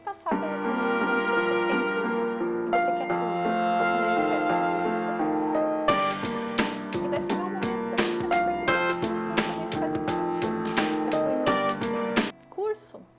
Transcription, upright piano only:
0.31 G2
0.65 A#3
1.01 G2
1.36 F3
1.72 G2
2.03 A#3
2.40 F3
2.73 F5
3.10 F2
3.45 A3
3.80 F2
4.16 D#3
4.49 F2
4.85 A3
5.19 D#3
5.55 D#5
5.90 G2
6.23 A#3
6.59 G2
6.95 F3
7.30 G2
7.62 A#3
7.98 F3
8.31 F5
8.68 F2
9.03 A3
9.38 F2
9.75 D#3
10.08 F2
10.43 A3
10.77 D#3
11.13 D#5
11.48 G2
11.81 A#3
12.18 G2

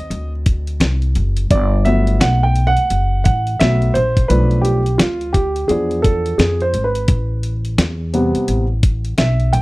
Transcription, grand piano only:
Already playing: F#3 C4 D#4 D#5
1.51 D5
1.85 F#3 A3 B3 E5
2.20 F#5
2.43 G5
2.67 F#5
3.24 F#5
3.60 F#3 A3 B3 E5
3.94 C5
4.28 F3 A3 D4 B4
4.62 G4
4.98 F4
5.33 G4
5.68 F3 B3 D4 G#4
6.02 A4
6.38 G#4
6.62 C5
6.84 B4
8.13 C3 G3 B3
9.18 E5
9.53 G5

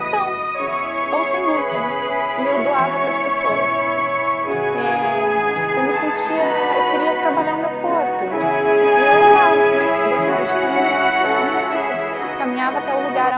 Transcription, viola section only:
Already playing: D#5
0.60 C#5
1.57 B4
2.53 C#5
4.47 G#4
5.92 A3
6.41 B4
8.34 G#4
9.80 E4
10.28 F#4
11.74 E4
12.21 D#4

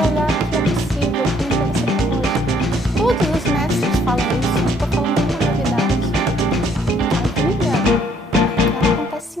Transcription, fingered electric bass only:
0.05 A#1
0.41 A#1
0.66 A#1
0.90 A#1
1.26 A#1
1.50 A#1
1.76 A#2
1.99 A#1
2.37 A#1
2.61 A#1
2.85 A#1
3.21 A#1
3.45 A#1
3.70 A#2
3.94 A#1
4.32 A#1
4.57 A#1
4.80 A#1
5.18 A#1
5.41 A#1
5.67 A#2
5.90 A#1
6.28 A#1
6.53 A#1
6.76 A#1
7.13 A#1
7.37 A#1
7.62 A#2
7.86 A#1
8.35 A#1
8.58 A#1
8.83 A#1

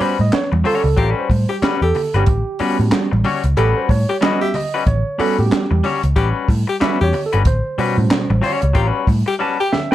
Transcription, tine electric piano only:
Already playing: G3 B3 C#4 F#4
0.01 C5
0.21 D#5
0.34 C#5
0.67 A4
1.19 C5
1.51 G4
1.83 A4
2.16 G4
2.60 G3 B3 C#4 F#4
3.57 A4
3.78 C5
3.90 C#5
4.21 G3 B3 C#4 F#4 D#5
4.42 E5
4.55 D#5
4.87 C#5
5.18 G3 B3 C#4 F#4 A4
5.39 G4
6.80 G3 B3 C#4 F#4 E5
7.04 C#5
7.26 A4
7.47 C5
7.78 B2 G3 C#4 F#4
8.46 C#5
9.41 A5
9.60 G5
9.73 E5
9.91 G5

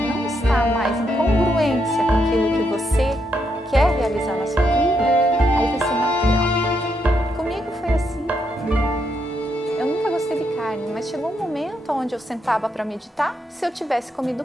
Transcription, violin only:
Already playing: D4
0.44 A#3
1.07 C#4
1.89 E4
3.76 A3
4.16 A3
4.58 D4
4.99 C4
5.33 F4
5.40 D4
5.82 F4
8.70 A4

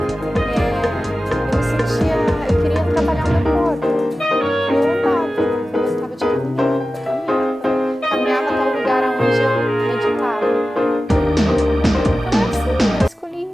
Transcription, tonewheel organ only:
Already playing: D#3 G#3 C4 F4
1.51 D3 A#3
11.09 A#3 D4 D#4 G4
13.00 D#3 G#3 C4 G4

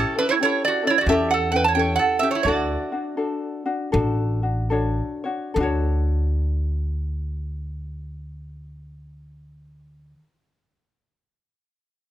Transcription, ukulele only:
Already playing: C#4 E4 G4 A4
0.16 C#4 E4 A4
0.40 C#4 E4 G4 A4
0.83 C#4 E4 A4
1.08 C#4 E4 G4 A4
1.51 C#4 E4 A4
1.75 C#4 E4 G4 A4
2.20 C#4 E4 A4
2.46 D4 F#4 A4
2.92 D4 F#4
3.17 D4 F#4 A4
3.66 D4 F#4
3.92 D4 F#4 A4
4.43 D4 F#4
4.70 D4 F#4 A4 C#5
5.24 D4 F#4 C#5
5.54 D4 A4
5.60 F#4 C#5

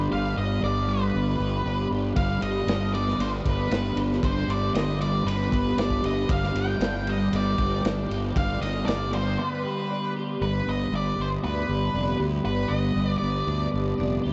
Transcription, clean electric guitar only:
Already playing: G3 B3 D4 G4
0.10 G2
0.61 D4
0.87 G3
1.14 B3
1.38 G4
1.66 D4
1.92 G4
2.17 G2
2.68 D4
2.95 G3
3.20 B3
3.46 G4
3.72 D4
3.98 G4
4.23 G2
4.75 D4
5.02 G3
5.27 B3
5.51 G4
5.77 D4
6.03 G4
6.29 G2
6.82 D4
7.06 G3
7.32 B3
7.59 G4
7.83 D4
8.09 G4
8.35 G2
8.86 D4
9.12 G3
9.39 B3
9.64 G4
9.90 D4
10.17 G4
10.43 G2
10.67 B3
10.92 G3
11.19 B3
11.43 D4
11.68 G3
11.94 D4
12.19 G4
12.45 G2
12.71 B3
12.96 G3
13.21 B3
13.48 D4
13.73 G3
13.98 D4
14.24 G4

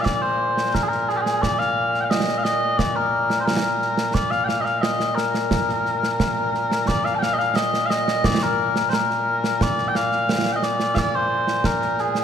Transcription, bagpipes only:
Already playing: A#2
0.01 D5 F5
0.22 C5
0.74 A#4
0.83 G#4
0.89 A#4
1.09 G#4
1.16 G4
1.21 G#4
1.42 D5
1.59 F5
2.01 F5 G5
2.10 D#5
2.38 F5
2.44 D#5
2.78 D5
2.96 A#4
3.40 C5
3.46 A#4
4.14 D5
4.31 F5
4.44 F5 G5
4.61 D#5 F5
4.76 F5
4.81 D#5
5.15 A#4
6.87 D5
7.05 F5
7.15 G5 A5
7.23 F5
7.33 D#5
7.38 F5
7.49 F5
7.56 D#5
7.86 F5
7.90 D#5
8.25 D5
8.43 A#4
8.90 C5
8.94 A#4
9.63 D5
9.88 G5
9.96 F5
10.52 D#5 G5
10.64 D5
10.95 D5 F5
11.15 C5
11.66 A#4
12.00 G#4

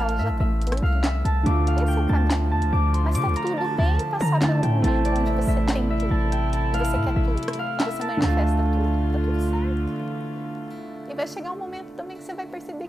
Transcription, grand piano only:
Already playing: A3 E4 C5
1.43 D3 A3
1.48 F4
4.41 D3 A3 E4
4.82 A3 E4
4.87 C5
8.17 D3
8.22 A3
8.27 F4

